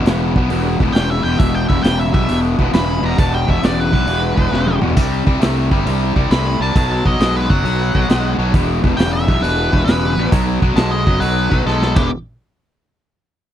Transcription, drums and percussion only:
0.06 snare, open hi-hat
0.36 kick
0.50 open hi-hat
0.80 kick
0.95 snare, open hi-hat
1.33 snare
1.39 kick, open hi-hat
1.70 kick
1.84 snare, open hi-hat
2.14 kick
2.29 open hi-hat
2.59 kick
2.73 snare, open hi-hat
3.12 snare
3.18 kick, open hi-hat
3.48 kick
3.63 snare, open hi-hat
3.93 kick
4.07 open hi-hat
4.37 kick
4.53 snare
4.67 high tom
4.81 mid tom
4.89 floor tom
4.97 kick, open hi-hat, splash
5.27 kick
5.41 snare, open hi-hat
5.71 kick
5.87 open hi-hat
6.16 kick
6.31 snare, open hi-hat
6.70 snare
6.76 kick, open hi-hat
7.05 kick
7.20 snare, open hi-hat
7.50 kick
7.66 open hi-hat
7.95 kick
8.09 snare, open hi-hat
8.54 kick, open hi-hat
8.84 kick
8.99 snare, open hi-hat
9.28 kick
9.44 open hi-hat
9.73 kick
9.88 snare, open hi-hat
10.26 snare
10.32 kick, open hi-hat
10.62 kick
10.76 snare, open hi-hat
11.07 kick
11.22 open hi-hat
11.52 kick
11.68 snare
11.82 snare
11.96 kick, crash

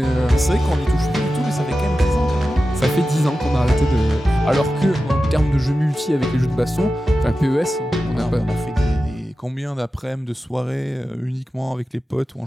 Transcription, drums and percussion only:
0.02 ride, shaker
0.30 kick, clap, ride, shaker
0.44 shaker
0.58 ride, shaker
0.71 clap, shaker
0.87 kick, ride
1.01 shaker
1.14 snare, clap, ride, shaker
1.29 shaker
1.43 ride
1.56 shaker
1.71 ride, shaker
1.98 kick, clap, ride, shaker
2.13 shaker
2.28 ride, shaker
2.41 clap, shaker
2.56 kick, ride
2.70 shaker
2.83 snare, clap, ride, shaker
2.98 shaker
3.11 ride
3.26 clap, shaker
3.40 ride, shaker
3.68 kick, clap, ride, shaker
3.83 clap, shaker
3.97 clap, ride
4.10 clap, shaker
4.24 kick, ride, shaker
4.53 snare, clap, shaker
4.81 high tom
4.95 clap, mid tom, shaker
5.10 mid tom
5.24 clap, floor tom
5.37 kick, closed hi-hat, shaker
5.66 closed hi-hat, shaker
5.80 shaker
5.94 closed hi-hat, shaker
6.23 snare, closed hi-hat
6.38 shaker
6.51 closed hi-hat, shaker
6.80 closed hi-hat
7.08 kick, closed hi-hat, shaker
7.36 closed hi-hat, shaker
7.50 shaker
7.65 closed hi-hat, shaker
7.93 snare, closed hi-hat
8.06 shaker
8.19 closed hi-hat, shaker
8.50 closed hi-hat
8.77 kick, crash, shaker

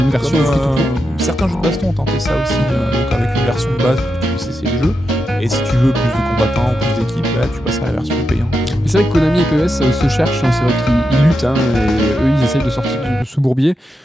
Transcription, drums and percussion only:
0.09 closed hi-hat
0.35 closed hi-hat, tambourine
0.53 kick, cross-stick, closed hi-hat
0.78 closed hi-hat, tambourine
0.96 closed hi-hat
1.21 closed hi-hat, tambourine
1.39 kick, cross-stick, closed hi-hat
1.64 closed hi-hat, tambourine
1.83 closed hi-hat
2.08 closed hi-hat, tambourine
2.25 kick, cross-stick, closed hi-hat
2.50 closed hi-hat, tambourine
2.68 closed hi-hat
2.93 closed hi-hat, tambourine
3.11 kick, cross-stick, closed hi-hat
3.36 closed hi-hat, tambourine
3.55 closed hi-hat
3.80 closed hi-hat, tambourine
3.98 kick, cross-stick, closed hi-hat
4.23 closed hi-hat, tambourine
4.41 closed hi-hat
4.66 closed hi-hat, tambourine
4.83 kick, cross-stick, closed hi-hat
5.08 closed hi-hat, tambourine
5.26 closed hi-hat
5.52 closed hi-hat, tambourine
5.69 kick, cross-stick, closed hi-hat
5.95 closed hi-hat, tambourine
6.13 closed hi-hat
6.39 closed hi-hat, tambourine
6.56 kick, cross-stick, closed hi-hat
6.81 closed hi-hat, tambourine
6.99 closed hi-hat
7.25 closed hi-hat, tambourine
7.43 kick, cross-stick, closed hi-hat
7.68 closed hi-hat, tambourine
7.85 closed hi-hat
8.11 closed hi-hat, tambourine
8.29 kick, cross-stick, closed hi-hat
8.53 closed hi-hat, tambourine
8.72 closed hi-hat
8.97 closed hi-hat, tambourine
9.15 kick, cross-stick, closed hi-hat
9.40 closed hi-hat, tambourine
9.57 closed hi-hat
9.83 closed hi-hat, tambourine
10.01 kick, cross-stick, closed hi-hat
10.26 closed hi-hat, tambourine
10.44 closed hi-hat
10.69 closed hi-hat, tambourine
10.87 kick, cross-stick, closed hi-hat
11.12 closed hi-hat, tambourine
11.30 snare
11.56 snare, tambourine
11.74 kick, snare
11.88 snare
11.99 snare, tambourine
12.42 closed hi-hat
12.60 kick, cross-stick
12.86 closed hi-hat

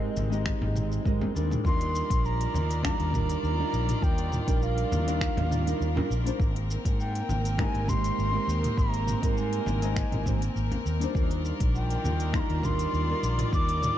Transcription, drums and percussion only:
0.16 high conga, low conga, shaker
0.32 shaker
0.46 finger snap, kick, shaker
0.62 mid tom, low conga
0.75 mid tom, shaker
0.92 shaker
1.05 kick, high tom, shaker
1.21 high tom, low conga
1.36 shaker
1.51 mid tom, shaker
1.65 kick, shaker
1.81 closed hi-hat
1.95 shaker
2.10 kick, closed hi-hat, shaker
2.25 shaker
2.41 closed hi-hat
2.54 high conga, low conga, shaker
2.71 closed hi-hat, shaker
2.84 finger snap, kick, low conga, shaker
3.00 closed hi-hat
3.13 kick, mid tom, shaker
3.29 closed hi-hat, shaker
3.44 shaker
3.74 shaker
3.89 closed hi-hat, mid tom, shaker
4.02 kick, shaker
4.18 closed hi-hat
4.32 mid tom, shaker
4.48 kick, closed hi-hat, shaker
4.62 shaker
4.78 closed hi-hat
4.92 high conga, low conga, shaker
5.08 closed hi-hat, shaker
5.21 finger snap, kick, shaker
5.37 closed hi-hat, mid tom, low conga
5.51 mid tom, shaker
5.67 closed hi-hat, shaker
5.82 shaker
5.97 low conga
6.11 shaker
6.26 closed hi-hat, shaker
6.40 kick, shaker
6.56 closed hi-hat
6.71 shaker
6.85 kick, closed hi-hat, shaker
7.00 shaker
7.15 closed hi-hat
7.29 high conga, low conga, shaker
7.45 closed hi-hat, shaker
7.58 finger snap, kick, low conga, shaker
7.75 closed hi-hat
7.88 kick, mid tom, shaker
8.04 closed hi-hat, shaker
8.19 shaker
8.49 shaker
8.64 closed hi-hat, mid tom, shaker
8.77 kick, shaker
8.94 closed hi-hat
9.07 mid tom, shaker
9.23 kick, closed hi-hat, shaker
9.37 shaker
9.53 closed hi-hat
9.66 high conga, low conga, shaker
9.82 closed hi-hat, shaker
9.96 finger snap, kick, shaker
10.12 closed hi-hat, mid tom, low conga
10.26 kick, mid tom, shaker
10.42 closed hi-hat, shaker
10.57 shaker
10.71 closed hi-hat, low conga
10.86 shaker
11.01 closed hi-hat, shaker
11.15 kick, shaker
11.31 closed hi-hat
11.45 shaker
11.60 kick, closed hi-hat, shaker
11.75 shaker
11.90 closed hi-hat
12.04 high conga, low conga, shaker
12.20 closed hi-hat, shaker
12.33 finger snap, kick, low conga, shaker
12.50 closed hi-hat
12.63 kick, mid tom, shaker
12.79 closed hi-hat, shaker
12.94 shaker
13.23 shaker
13.39 closed hi-hat, mid tom, shaker
13.53 kick, shaker
13.69 closed hi-hat
13.82 mid tom, shaker

